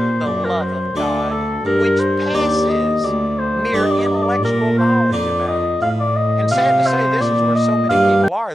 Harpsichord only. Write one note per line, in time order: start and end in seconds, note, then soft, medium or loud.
0.00 0.22 A#2 medium
0.26 0.92 F#2 medium
0.96 1.61 D2 soft
0.96 1.46 A3 soft
0.96 1.46 D4 soft
0.96 1.46 A4 soft
1.65 2.31 G2 medium
2.34 3.00 D#2 soft
2.34 2.84 A#3 soft
2.34 2.84 D4 soft
2.34 2.85 G4 soft
3.04 3.69 D2 medium
3.73 4.39 G2 soft
3.73 4.24 A#3 soft
3.73 4.24 D4 soft
3.73 4.24 G4 soft
4.43 5.08 A#2 medium
5.12 5.78 F2 medium
5.12 5.62 A#3 soft
5.12 5.63 D4 soft
5.12 5.63 F4 medium
5.82 6.47 A2 medium
6.51 7.17 C3 soft
6.51 7.01 C4 soft
6.51 7.02 F4 soft
7.21 7.86 A#2 medium
7.90 8.28 G2 medium
7.90 8.28 A#3 medium
7.90 8.28 D4 medium
7.90 8.28 F4 medium